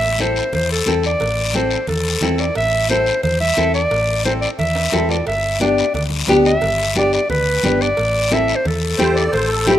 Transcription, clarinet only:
Already playing: E5
0.21 C5
0.54 C5
0.72 A4
1.06 D5
1.56 C5
1.89 A4
2.40 D5
2.57 E5
2.90 C5
3.23 C5
3.40 E5
3.74 D5
4.25 C5
4.41 D5
4.59 E5
5.10 D5
5.27 E5
5.61 D5
5.95 D5
6.46 E5
6.98 D5
7.14 D5
7.30 B4
7.82 D5
8.33 E5
8.55 C5
8.67 A4

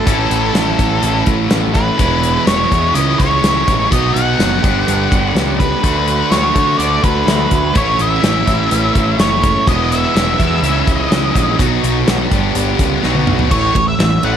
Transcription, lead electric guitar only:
Already playing: A4
1.74 B4
2.47 C#5
2.94 D#5
3.18 C#5
3.93 D#5
4.14 F#5
5.59 B4
6.32 C#5
6.78 D5
7.04 B4
7.77 C#5
8.01 E5
9.20 C#5
9.69 D#5
9.92 E5
10.94 D#5
13.51 C#5
13.88 E5
14.25 F#5

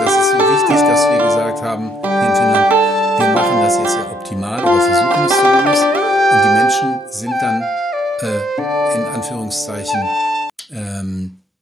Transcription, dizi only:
Already playing: F5
0.09 G5
0.41 A5
0.75 D5
2.08 G5
2.74 A5
3.21 G5
3.37 G5
3.41 F5
4.66 F5
5.31 G5 A5
5.66 D5
5.99 G5
7.27 A5
7.32 G5
7.60 F5
7.93 D5
8.26 C5
8.59 D5
9.88 A5
9.94 G5
10.02 A5

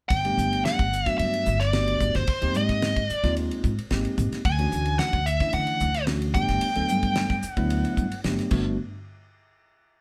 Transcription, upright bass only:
0.10 G1
0.37 G1
0.79 G1
1.19 G2
1.46 G1
2.00 G1
2.15 G1
2.42 D#2
2.55 G#2
3.10 muted upright bass stroke
3.24 D#2
3.64 G#2
3.91 G#1
4.18 G#1
4.32 muted upright bass stroke
4.45 D2
4.72 D2
5.13 D2
5.53 D3
5.81 D2
6.35 G1
6.49 G1
6.62 muted upright bass stroke
6.76 D2
6.90 G2
7.43 muted upright bass stroke
7.57 D2
7.97 G2
8.25 G1
8.52 G1

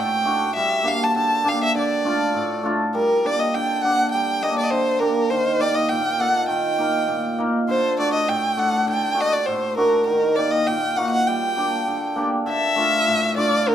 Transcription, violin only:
Already playing: G5
0.56 E5
0.88 F5
1.04 A5
1.18 A5
1.48 F5
1.64 E5
1.79 D5
2.95 A#4
3.26 D5
3.39 D#5
3.54 G5
3.76 G5
3.82 F#5
4.11 G5
4.43 D#5
4.58 D5
4.63 D5 D#5
4.70 C5
4.99 A#4
5.30 C5
5.61 D5
5.75 D#5
5.89 G5
6.21 F#5
6.49 G5
7.70 C5
8.00 D5
8.14 D#5
8.29 G5
8.59 F#5
8.90 G5
9.21 D#5
9.32 D5
9.46 C5
9.78 A#4
10.07 A#4
10.35 D5
10.51 D#5
10.67 G5
10.96 F#5
11.10 F#5
11.27 G5
12.50 E5
13.37 D5
13.68 A#4

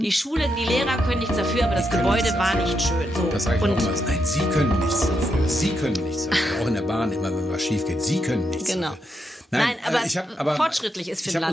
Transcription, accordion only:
0.36 A#4
0.67 D5
0.99 D#5
1.30 D#5
1.60 F5
1.91 F5
2.85 A#4
3.16 D5
3.31 D5
3.47 D#5

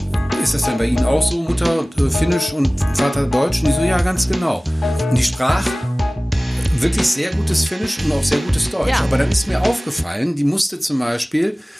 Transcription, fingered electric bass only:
Already playing: F#1
0.30 muted fingered electric bass stroke
0.46 A1
0.80 A#1
0.98 B1
1.48 B1
1.98 D#2
2.48 muted fingered electric bass stroke
2.65 F#1
2.98 muted fingered electric bass stroke
3.15 A1
3.49 A#1
3.66 B1
4.16 B1
4.66 D#2
5.00 B2
5.16 B1
5.49 B1
5.83 B2
6.16 A#1
6.32 B1
6.83 B1
7.33 D#2
7.83 muted fingered electric bass stroke
7.99 F#1
8.32 muted fingered electric bass stroke
8.49 A1
8.82 A#1
8.99 B1
9.49 B1
9.98 D#2

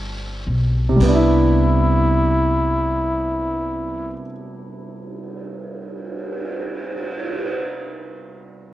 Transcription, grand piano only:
Already playing: G3 C4 D4 E4
0.89 C3
0.96 G3
1.03 B3
1.08 D4
1.15 E4

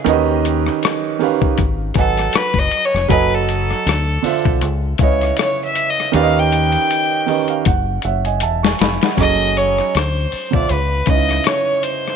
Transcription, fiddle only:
1.98 A4
2.36 B4
2.59 D#5
2.85 C#5
3.10 B4
3.35 A4
5.01 C#5
5.39 C#5
5.64 E5
5.90 D#5
6.16 F5
6.39 G5
9.20 D#5
9.57 C#5
9.96 C5
10.54 D5
10.72 B4
11.09 D#5
11.47 C#5
11.84 C5

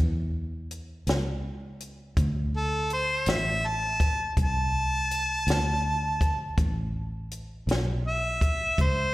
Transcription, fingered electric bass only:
Already playing: E2
1.07 C#2
2.17 D2
3.27 A1
4.37 C2
5.47 D2
6.57 A1
7.67 B1
8.79 C#2

